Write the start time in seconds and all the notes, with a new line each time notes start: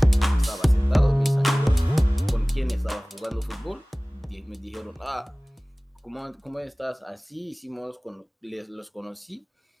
0.02 C#2, kick
0.13 closed hi-hat
0.23 clap
0.33 A1
0.44 open hi-hat
0.64 C#2, kick, closed hi-hat
0.95 C#3, kick
1.26 closed hi-hat
1.46 clap, closed hi-hat
1.67 E2, kick
1.77 closed hi-hat
1.87 E3
1.98 C#2, kick, closed hi-hat
2.18 G#2, closed hi-hat
2.28 E1, closed hi-hat
2.49 closed hi-hat
2.59 B1
2.70 closed hi-hat
2.90 clap, closed hi-hat
3.11 closed hi-hat
3.18 closed hi-hat
3.24 closed hi-hat
3.31 G#1, kick
3.42 closed hi-hat
3.52 clap
3.93 C#2, kick, closed hi-hat
4.24 C#2, kick
4.55 closed hi-hat
4.75 E2, clap, closed hi-hat
4.96 C#2, kick
5.06 closed hi-hat
5.16 C#3
5.26 C#3, kick, closed hi-hat
5.47 closed hi-hat
5.57 F#1, closed hi-hat
5.78 closed hi-hat
5.98 closed hi-hat
6.19 clap, closed hi-hat
6.40 closed hi-hat
6.46 closed hi-hat
6.53 closed hi-hat
6.60 C#2, kick
6.70 closed hi-hat